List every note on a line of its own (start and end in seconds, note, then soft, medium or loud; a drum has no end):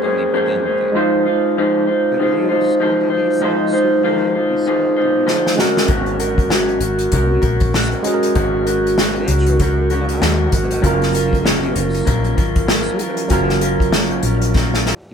0.00 0.89 A#3 medium
0.00 0.90 C#4 medium
0.00 0.91 G#4 medium
0.00 0.33 G#4 medium
0.00 0.92 A#4 medium
0.00 0.33 C5 medium
0.04 0.33 G#3 soft
0.04 0.33 C#4 soft
0.33 0.64 A#2 medium
0.33 0.64 F3 medium
0.33 0.64 G#3 medium
0.33 0.64 C#4 medium
0.33 0.65 G#4 medium
0.33 0.64 C5 medium
0.65 0.94 G#3 soft
0.65 0.95 C#4 soft
0.65 0.96 G#4 soft
0.65 0.95 C5 medium
0.92 1.26 F3 medium
0.92 3.37 G#3 medium
0.92 1.26 G#3 medium
0.92 3.37 D#4 medium
0.92 1.26 D#4 medium
0.92 3.38 F4 medium
0.96 1.25 F4 medium
0.96 1.24 C5 medium
0.96 3.39 C5 medium
1.25 1.57 D#4 soft
1.25 1.57 F4 medium
1.25 1.56 C5 medium
1.57 1.88 F3 medium
1.57 1.88 G#3 medium
1.57 1.88 D#4 medium
1.57 1.87 F4 medium
1.57 1.86 C5 medium
1.87 2.18 D#4 soft
1.87 2.19 F4 soft
1.87 2.18 C5 medium
2.19 2.50 G#3 medium
2.19 2.50 D#4 medium
2.19 2.49 F4 medium
2.19 2.48 C5 medium
2.49 2.79 D#4 soft
2.49 2.80 F4 soft
2.49 2.80 C5 medium
2.80 3.11 F3 medium
2.80 3.11 G#3 medium
2.80 3.11 D#4 medium
2.80 3.10 F4 medium
2.80 3.09 C5 medium
3.10 3.41 D#4 soft
3.10 3.42 F4 soft
3.10 3.41 C5 medium
3.40 3.73 F3 medium
3.40 5.54 G#3 medium
3.40 3.73 G#3 medium
3.40 5.54 D#4 medium
3.40 3.73 D#4 medium
3.40 3.72 F4 medium
3.40 5.55 F4 medium
3.40 3.71 C5 medium
3.45 5.56 C5 medium
3.73 4.03 D#4 soft
3.73 4.03 F4 medium
3.73 4.03 C5 medium
4.03 4.35 F3 medium
4.03 4.35 G#3 medium
4.03 4.35 D#4 medium
4.03 4.34 F4 medium
4.03 4.33 C5 loud
4.34 4.66 D#4 soft
4.34 4.66 F4 soft
4.34 4.65 C5 medium
4.66 4.97 G#3 medium
4.66 4.97 D#4 medium
4.66 4.97 F4 medium
4.66 4.95 C5 medium
4.96 5.26 D#4 soft
4.96 5.27 F4 soft
4.96 5.26 C5 medium
5.26 5.58 F3 medium
5.26 5.58 G#3 medium
5.26 5.58 D#4 medium
5.26 5.58 F4 medium
5.26 5.57 C5 medium
5.26 snare medium
5.47 snare medium
5.55 8.00 G#3 medium
5.55 8.01 C#4 medium
5.55 5.89 C#4 soft
5.55 5.89 F#4 soft
5.55 8.02 F#4 medium
5.55 5.89 A#4 medium
5.55 snare medium
5.60 5.88 F#3 soft
5.60 8.03 A#4 medium
5.77 snare medium
5.88 6.77 G#1 medium
5.88 6.20 G#2 medium
5.88 6.20 C#3 medium
5.88 6.20 F#3 medium
5.88 6.20 C#4 medium
5.88 6.19 F#4 medium
5.88 6.18 A#4 medium
5.88 kick loud
5.88 closed hi-hat medium
6.06 closed hi-hat soft
6.20 6.49 F#3 soft
6.20 6.50 C#4 medium
6.20 6.50 F#4 medium
6.20 6.50 A#4 medium
6.20 closed hi-hat medium
6.38 kick medium
6.38 closed hi-hat soft
6.50 6.81 G#2 medium
6.50 6.82 C#3 medium
6.50 6.81 F#3 medium
6.50 6.81 C#4 medium
6.50 6.80 F#4 medium
6.50 6.79 A#4 medium
6.50 snare loud
6.69 closed hi-hat soft
6.80 7.06 G#1 medium
6.80 7.11 F#3 soft
6.80 7.12 C#4 soft
6.80 7.12 F#4 soft
6.80 7.12 A#4 soft
6.80 closed hi-hat medium
6.99 closed hi-hat soft
7.12 7.37 C2 medium
7.12 7.43 F#3 medium
7.12 7.42 C#4 medium
7.12 7.42 F#4 medium
7.12 7.41 A#4 medium
7.12 kick medium
7.12 closed hi-hat medium
7.42 7.93 A#1 medium
7.42 7.74 F#3 soft
7.42 7.74 C#4 soft
7.42 7.74 F#4 medium
7.42 7.74 A#4 medium
7.42 kick medium
7.42 closed hi-hat medium
7.60 kick medium
7.60 closed hi-hat medium
7.74 8.05 G#2 medium
7.74 8.05 C#3 medium
7.74 8.06 F#3 medium
7.74 8.06 C#4 medium
7.74 8.05 F#4 medium
7.74 8.04 A#4 medium
7.74 snare loud
7.91 closed hi-hat soft
8.03 10.47 G#3 medium
8.03 10.48 C#4 medium
8.03 8.35 F#4 soft
8.03 10.49 F#4 medium
8.03 8.35 A#4 medium
8.03 closed hi-hat medium
8.07 8.35 F#3 soft
8.07 8.35 C#4 soft
8.07 8.14 G#4 medium
8.14 10.53 A#4 medium
8.23 closed hi-hat medium
8.35 9.25 G#1 loud
8.35 8.67 G#2 medium
8.35 8.67 C#3 medium
8.35 8.67 F#3 medium
8.35 8.67 C#4 medium
8.35 8.66 F#4 medium
8.35 8.65 A#4 medium
8.35 kick medium
8.35 closed hi-hat medium
8.66 8.97 F#3 soft
8.66 8.98 C#4 soft
8.66 8.98 F#4 medium
8.66 8.98 A#4 medium
8.66 closed hi-hat medium
8.87 closed hi-hat soft
8.98 9.29 G#2 medium
8.98 9.29 C#3 medium
8.98 9.29 F#3 medium
8.98 9.30 C#4 medium
8.98 9.29 F#4 medium
8.98 9.28 A#4 loud
8.98 snare loud
9.16 closed hi-hat soft
9.28 10.17 C#2 medium
9.28 9.60 C#4 soft
9.28 9.60 F#4 soft
9.28 9.60 A#4 soft
9.28 closed hi-hat medium
9.32 9.59 F#3 soft
9.46 closed hi-hat soft
9.60 9.91 F#3 medium
9.60 9.91 C#4 medium
9.60 9.90 F#4 medium
9.60 9.89 A#4 medium
9.60 kick medium
9.60 closed hi-hat medium
9.90 10.21 F#3 soft
9.90 10.21 C#4 soft
9.90 10.21 F#4 soft
9.90 10.21 A#4 soft
9.90 closed hi-hat medium
10.09 closed hi-hat medium
10.21 10.46 D#2 medium
10.21 10.52 G#2 medium
10.21 10.53 C#3 medium
10.21 10.53 F#3 medium
10.21 10.53 C#4 medium
10.21 10.51 F#4 medium
10.21 10.51 A#4 medium
10.21 snare loud
10.52 10.77 G#1 medium
10.52 10.81 F#3 soft
10.52 10.82 C#4 soft
10.52 10.82 F#4 medium
10.52 10.82 A#4 medium
10.52 kick medium
10.52 closed hi-hat medium
10.71 closed hi-hat medium
10.81 11.72 F#1 loud
10.81 13.26 F#3 medium
10.81 11.14 F#3 medium
10.81 11.14 A#3 medium
10.81 11.14 C#4 medium
10.81 13.27 C#4 medium
10.81 11.14 F4 medium
10.81 13.28 F4 medium
10.81 11.13 A#4 medium
10.81 kick medium
10.81 closed hi-hat medium
10.87 13.28 A#4 medium
11.02 snare soft
11.02 closed hi-hat soft
11.14 11.44 C#4 soft
11.14 11.45 F4 medium
11.14 11.45 A#4 medium
11.14 closed hi-hat medium
11.33 kick medium
11.33 closed hi-hat soft
11.45 11.76 F#3 medium
11.45 11.76 A#3 medium
11.45 11.76 C#4 medium
11.45 11.75 F4 loud
11.45 11.74 A#4 medium
11.45 snare loud
11.63 closed hi-hat soft
11.75 12.01 F#1 medium
11.75 12.05 C#4 soft
11.75 12.06 F4 soft
11.75 12.07 A#4 soft
11.75 closed hi-hat medium
11.94 closed hi-hat soft
12.05 12.32 A#1 medium
12.05 12.37 A#3 medium
12.05 12.37 C#4 medium
12.05 12.36 F4 medium
12.05 12.35 A#4 medium
12.05 kick medium
12.05 closed hi-hat medium
12.24 closed hi-hat soft
12.36 12.87 G#1 medium
12.36 12.67 C#4 soft
12.36 12.67 F4 soft
12.36 12.68 A#4 medium
12.36 kick medium
12.36 closed hi-hat medium
12.56 kick medium
12.56 closed hi-hat medium
12.67 12.99 F#3 medium
12.67 13.00 A#3 medium
12.67 13.00 C#4 medium
12.67 12.99 F4 medium
12.67 12.98 A#4 loud
12.67 snare loud
12.99 13.30 C#4 soft
12.99 13.30 F4 soft
12.99 13.30 A#4 medium
12.99 closed hi-hat medium
13.17 closed hi-hat medium
13.28 14.19 F#1 medium
13.28 14.95 F#3 medium
13.28 13.62 F#3 medium
13.28 13.62 A#3 medium
13.28 14.95 C#4 medium
13.28 13.62 C#4 medium
13.28 13.61 F4 medium
13.28 14.95 F4 medium
13.28 13.61 A#4 medium
13.28 kick medium
13.28 closed hi-hat medium
13.33 14.95 A#4 medium
13.49 snare soft
13.61 13.92 C#4 medium
13.61 13.92 F4 medium
13.61 13.93 A#4 medium
13.61 closed hi-hat medium
13.80 kick medium
13.80 closed hi-hat soft
13.92 14.23 F#3 medium
13.92 14.24 A#3 medium
13.92 14.24 C#4 medium
13.92 14.24 F4 medium
13.92 14.23 A#4 medium
13.92 snare loud
14.11 closed hi-hat soft
14.23 14.95 A#1 medium
14.23 14.55 C#4 soft
14.23 14.55 F4 soft
14.23 14.55 A#4 soft
14.23 closed hi-hat medium
14.42 closed hi-hat soft
14.55 14.86 A#3 medium
14.55 14.86 C#4 medium
14.55 14.87 F4 medium
14.55 14.86 A#4 medium
14.55 kick medium
14.55 snare medium
14.74 snare soft
14.86 14.95 C#4 soft
14.86 14.95 F4 medium
14.86 14.95 A#4 medium
14.86 snare medium